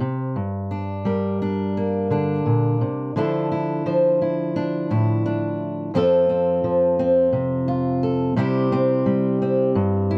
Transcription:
0.00 0.35 C3 medium
0.00 1.06 G4 soft
0.36 2.45 G2 soft
0.71 1.41 D4 soft
1.05 3.11 G3 soft
1.05 3.11 A#4 soft
1.42 2.10 D4 soft
1.77 3.16 A#3 soft
2.10 2.80 D3 soft
2.10 3.16 D4 soft
2.46 2.80 A#2 soft
2.81 3.15 C3 soft
3.16 5.90 D3 medium
3.16 3.85 F3 soft
3.16 4.55 D4 soft
3.16 3.50 E4 soft
3.16 3.86 A4 soft
3.52 4.20 E4 soft
3.86 5.94 F3 medium
3.86 5.90 C5 soft
4.22 4.90 E4 soft
4.56 5.24 D4 soft
4.90 5.90 A2 medium
4.90 5.90 E4 soft
5.26 5.90 D4 soft
5.94 8.37 F2 medium
5.94 6.63 F3 medium
5.94 6.29 C4 medium
5.94 7.67 F4 medium
5.94 8.02 A4 medium
6.29 6.99 C4 soft
6.64 8.37 F3 medium
6.99 8.33 C4 medium
7.33 8.35 C3 medium
7.68 8.33 F4 medium
8.03 8.33 A4 medium
8.36 9.75 C3 medium
8.36 9.05 G3 medium
8.36 8.71 C4 medium
8.36 10.09 E4 medium
8.36 10.17 G4 medium
8.72 9.41 C4 medium
9.06 10.17 G3 medium
9.42 10.17 C4 medium
9.75 10.17 G2 medium
10.11 10.17 E4 medium

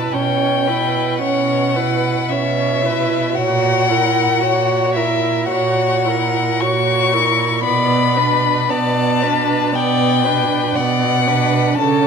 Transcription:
0.00 0.14 E4 soft
0.00 0.16 B4 soft
0.00 0.14 A5 medium
0.12 1.09 B2 soft
0.12 0.70 C#4 soft
0.12 0.69 C#5 soft
0.12 1.19 G5 soft
0.67 1.21 E4 soft
0.67 1.21 B4 soft
1.20 2.17 B2 soft
1.20 1.77 C#4 soft
1.20 1.78 C#5 soft
1.20 2.30 F#5 soft
1.75 2.31 E4 soft
1.75 2.34 B4 soft
2.29 3.24 B2 soft
2.29 2.84 C#4 soft
2.29 2.87 C#5 soft
2.29 3.36 E5 soft
2.82 3.35 E4 soft
2.82 3.37 B4 soft
3.35 4.29 A#2 soft
3.35 3.90 F#4 soft
3.35 3.93 C#5 soft
3.35 4.93 F#5 medium
3.89 4.42 E4 soft
3.89 4.44 A#4 soft
4.41 5.37 A#2 soft
4.41 4.97 F#4 soft
4.41 4.97 C#5 soft
4.94 5.48 E4 soft
4.94 5.48 A#4 soft
4.94 5.47 E5 medium
5.48 6.48 A#2 soft
5.48 6.07 F#4 soft
5.48 6.09 C#5 soft
5.48 6.62 F#5 medium
6.05 6.63 E4 soft
6.05 6.63 A#4 soft
6.60 7.55 A#2 soft
6.60 7.15 F#4 soft
6.60 7.15 C#5 soft
6.60 7.64 C#6 medium
7.13 7.63 E4 soft
7.13 7.65 A#4 soft
7.64 8.59 B2 soft
7.64 8.18 B3 soft
7.64 8.18 D5 soft
7.64 8.71 B5 medium
8.16 8.72 D4 soft
8.16 8.71 B4 soft
8.70 9.64 B2 soft
8.70 9.25 B3 soft
8.70 9.24 D5 soft
8.70 9.77 A5 medium
9.22 9.75 D4 soft
9.22 9.74 B4 soft
9.75 10.66 B2 soft
9.75 10.28 B3 soft
9.75 10.26 D5 soft
9.75 10.77 G5 medium
10.24 10.79 D4 soft
10.24 10.76 B4 soft
10.75 11.67 B2 medium
10.75 11.28 B3 soft
10.75 11.29 D5 soft
10.75 11.78 F#5 medium
11.27 11.79 D4 soft
11.27 11.79 B4 soft
11.79 12.06 C#3 soft
11.79 12.06 C#4 soft
11.79 12.06 A4 soft
11.79 12.06 A5 medium

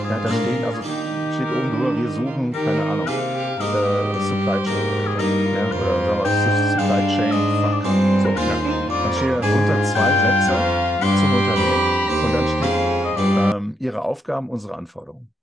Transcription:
0.00 0.27 G#2 soft
0.00 0.33 G#2 medium
0.00 0.27 C4 soft
0.00 0.27 F4 soft
0.00 0.87 F4 medium
0.00 0.29 G#4 soft
0.05 0.32 G#4 medium
0.27 0.83 D4 soft
0.27 0.84 F4 soft
0.27 0.85 G#4 soft
0.31 0.83 A#2 soft
0.31 0.86 A#2 soft
0.31 0.73 A#4 medium
0.73 0.80 G#4 medium
0.82 2.47 A#3 soft
0.82 2.48 D#4 soft
0.82 2.49 G4 soft
0.86 2.29 D#3 soft
0.86 2.30 D#3 medium
0.86 1.37 D#4 medium
0.86 2.23 G4 medium
1.43 1.69 A#4 medium
1.70 1.99 D4 medium
1.97 2.26 D#4 soft
2.26 2.34 F4 soft
2.53 3.04 D#3 medium
2.53 3.04 D#3 soft
2.53 2.82 G4 medium
2.53 3.09 A#4 medium
2.80 3.07 D#4 medium
3.07 3.57 C3 medium
3.07 3.60 C3 medium
3.07 3.46 A#3 soft
3.07 3.46 D#4 soft
3.07 3.46 G4 soft
3.07 3.15 G#4 medium
3.07 3.62 F5 medium
3.35 3.60 G4 medium
3.60 4.10 G#2 soft
3.60 4.15 G#2 medium
3.60 3.99 A#3 soft
3.60 3.99 D#4 soft
3.60 3.99 G4 soft
3.60 3.86 A#4 medium
3.60 4.13 D#5 medium
3.86 5.16 G4 medium
4.13 4.66 G2 medium
4.13 4.63 G2 medium
4.13 4.55 D5 medium
4.54 4.66 C5 medium
4.66 5.15 G#2 medium
4.66 5.21 G#2 medium
4.66 5.05 A#3 soft
4.66 5.05 D#4 soft
4.66 5.05 G4 soft
4.66 5.08 A#4 medium
5.07 5.21 G#4 medium
5.19 5.71 G2 medium
5.19 5.68 G2 medium
5.19 5.57 A#3 soft
5.19 5.47 D#4 medium
5.19 5.58 D#4 soft
5.19 5.58 G4 soft
5.19 5.73 A#4 medium
5.46 6.26 F4 medium
5.72 6.24 F2 medium
5.72 6.21 F2 medium
5.72 6.24 C5 medium
6.25 6.78 G#2 medium
6.25 6.75 G#2 medium
6.25 6.64 G#3 soft
6.25 6.64 C4 soft
6.25 6.54 D#4 medium
6.25 6.64 G#4 medium
6.25 6.80 G5 loud
6.52 7.86 D4 medium
6.79 7.28 G2 medium
6.79 7.31 G2 medium
6.79 7.17 G#3 soft
6.79 7.17 C4 soft
6.79 7.18 G#4 soft
6.79 7.33 F5 medium
7.31 7.83 G#2 medium
7.31 7.81 G#2 medium
7.31 7.83 G#3 medium
7.31 7.71 D#5 medium
7.72 7.78 D5 medium
7.84 8.33 G2 medium
7.84 8.39 G2 medium
7.84 8.23 G#3 medium
7.84 8.36 C4 medium
7.84 8.23 F4 soft
7.84 8.23 G#4 medium
7.84 8.27 C5 medium
8.25 8.39 A#4 medium
8.37 8.86 D#2 medium
8.37 8.89 D#2 medium
8.37 8.75 G#3 medium
8.37 8.63 F4 medium
8.37 8.75 F4 medium
8.37 8.76 G#4 medium
8.37 8.90 C5 loud
8.64 8.89 D#4 medium
8.89 9.42 F2 medium
8.89 9.39 F2 medium
8.89 9.15 F4 medium
8.89 9.24 D5 loud
9.16 9.24 A#4 medium
9.42 9.95 G#2 medium
9.42 9.92 G#2 medium
9.42 9.81 G#3 medium
9.42 9.81 D4 medium
9.42 9.50 G#4 medium
9.42 9.82 G#4 medium
9.42 9.92 G#5 loud
9.68 10.99 F4 medium
9.95 10.45 G2 medium
9.95 10.48 G2 medium
9.95 10.34 G#3 medium
9.95 10.34 D4 soft
9.95 10.35 G#4 medium
9.95 10.51 G5 loud
10.49 10.98 F2 medium
10.49 11.01 F2 medium
10.49 11.05 F5 loud
11.02 11.51 G2 medium
11.02 11.55 G2 medium
11.02 11.40 B3 medium
11.02 11.41 D4 medium
11.02 11.41 G4 medium
11.02 12.64 G4 loud
11.02 11.58 C6 loud
11.56 12.08 F2 medium
11.56 12.05 F2 medium
11.56 11.94 B3 medium
11.56 11.95 D4 medium
11.56 11.95 G4 medium
11.56 12.11 B5 loud
12.09 12.64 D#2 medium
12.09 12.59 D#2 medium
12.09 12.59 C4 soft
12.09 12.60 G4 medium
12.09 12.64 C5 loud
12.62 13.16 F2 medium
12.62 13.13 F2 medium
12.62 13.13 G#3 medium
12.62 13.13 C#4 medium
12.62 13.14 F4 medium
12.62 13.16 G#4 medium
12.62 13.03 F5 loud
13.04 13.18 D#5 medium
13.16 13.52 G2 medium
13.16 13.52 B3 soft
13.16 13.52 F4 soft
13.16 13.52 G4 medium
13.16 13.52 D5 medium

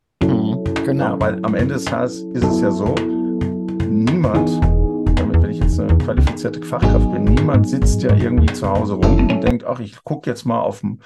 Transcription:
0.21 2.38 F#3 medium
0.21 2.38 C#4 medium
0.21 2.38 E4 medium
0.21 2.39 A4 medium
0.21 cajon bass loud
0.49 cajon slap soft
0.66 cajon bass medium
0.76 cajon slap loud
0.76 cajon slap medium
1.03 cajon slap soft
1.21 cajon bass medium
1.31 cajon slap soft
1.48 cajon slap medium
1.59 cajon bass loud
1.76 cajon slap soft
1.87 cajon slap loud
1.87 cajon slap medium
2.14 cajon slap soft
2.31 cajon slap soft
2.41 4.31 F#3 medium
2.41 4.31 B3 medium
2.41 2.50 D#4 soft
2.41 4.32 A4 medium
2.41 cajon bass loud
2.50 4.35 E4 medium
2.70 cajon slap soft
2.86 cajon bass medium
2.97 cajon slap loud
2.97 cajon slap medium
3.24 cajon slap soft
3.41 cajon bass medium
3.68 cajon slap medium
3.80 cajon bass loud
3.96 cajon slap soft
4.07 cajon slap loud
4.07 cajon slap medium
4.24 cajon bass medium
4.34 6.50 E3 medium
4.34 6.51 B3 medium
4.34 6.51 D#4 medium
4.34 6.52 G#4 medium
4.34 cajon bass medium
4.52 cajon slap soft
4.62 4.84 E1 loud
4.62 cajon bass loud
4.90 cajon slap soft
5.07 5.15 E1 loud
5.07 cajon bass medium
5.17 5.24 E2 medium
5.17 cajon slap loud
5.17 cajon slap medium
5.34 5.43 E2 loud
5.45 cajon slap soft
5.61 5.70 E1 medium
5.61 cajon bass medium
5.73 5.79 E2 soft
5.89 5.98 E2 medium
5.89 cajon slap medium
6.00 cajon bass medium
6.17 6.26 C#2 loud
6.17 cajon slap soft
6.27 cajon slap loud
6.27 cajon slap medium
6.55 cajon slap soft
6.71 cajon slap soft
6.82 7.05 G#1 loud
6.82 8.98 F#3 medium
6.82 8.99 B3 medium
6.82 8.99 D#4 medium
6.82 9.00 G#4 medium
6.82 cajon bass loud
7.10 cajon slap soft
7.27 7.36 G#1 medium
7.27 cajon bass medium
7.37 7.44 G#2 soft
7.37 cajon slap loud
7.37 cajon slap medium
7.54 7.63 G#2 loud
7.65 cajon slap soft
7.82 7.91 G#1 loud
7.82 cajon bass medium
7.93 7.99 G#2 soft
8.09 8.18 G#2 loud
8.09 cajon slap medium
8.20 cajon bass loud
8.37 8.46 D#2 medium
8.48 cajon slap loud
8.48 cajon slap medium
8.64 cajon bass medium
8.75 cajon bass medium
8.92 cajon slap soft
9.03 9.25 F#1 loud
9.03 9.51 F#3 medium
9.03 9.51 C#4 medium
9.03 9.51 E4 medium
9.03 9.51 A4 medium
9.03 cajon bass loud
9.19 muted clean electric guitar stroke soft
9.30 9.43 C#4 medium
9.47 9.51 E1 medium
9.47 9.51 B3 medium
9.47 cajon bass medium

